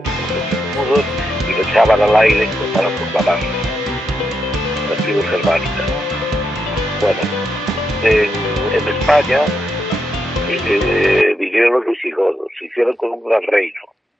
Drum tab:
CC |x---------|----------|----------|----------|
RD |-xxxxxxxxx|xxxxxxxxxx|xxxxxxxxxx|xxxxxxxxxx|
SD |--o-o-oo--|--ooo--o--|--o-oo--oo|-oo-o--o-o|
BD |o----oo-o-|o----oo-o-|o----oo-o-|o----oo-o-|

CC |x---------|
RD |-xxxxxxxxx|
SD |--o-o-o-o-|
BD |o----oo-o-|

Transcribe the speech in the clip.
unos escudos y lo echaban al aire para proclamarse Ujú. las tribus germánicas. Bueno, en, en España eh, vinieron los visigodos, se hicieron con un gran reino.